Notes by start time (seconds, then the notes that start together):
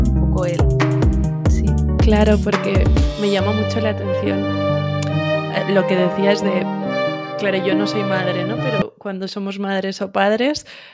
Already playing: C2 C3
0.05 closed hi-hat
0.16 D#3
0.38 closed hi-hat
0.43 closed hi-hat
0.48 closed hi-hat
0.54 closed hi-hat
0.59 C3, kick, closed hi-hat
0.70 closed hi-hat
0.81 D#4, clap, closed hi-hat
0.91 closed hi-hat
1.02 C2 C3, kick, closed hi-hat
1.13 closed hi-hat
1.24 D#3, closed hi-hat
1.45 D2, kick, closed hi-hat
1.67 D3, closed hi-hat
1.78 closed hi-hat
1.89 F#3
1.99 D2, kick
2.10 closed hi-hat
2.16 closed hi-hat
2.21 closed hi-hat
2.26 closed hi-hat
2.32 open hi-hat
2.43 closed hi-hat
2.53 D5, clap, closed hi-hat, reverse cymbal
2.64 closed hi-hat
2.75 D2 D3, kick, closed hi-hat
2.85 D2, kick, closed hi-hat
2.97 kick, snare
3.40 G2 A#4 D5 G5
3.61 D3
4.04 C5
4.26 D4 D5
4.48 G2
4.69 D3
5.12 D#3 D#4 A#4 D#5 A#5
5.34 G3
5.55 D5
5.77 C5
5.98 D#5
6.20 D#3 A#4
6.42 G3 C5
6.64 A#4
6.85 C3 C4 C5 D5
7.07 D#3
7.50 C5
7.71 D#4 D5
7.93 C3
8.15 D#3
8.58 D3 F#4 A4 D#5 F#5 A5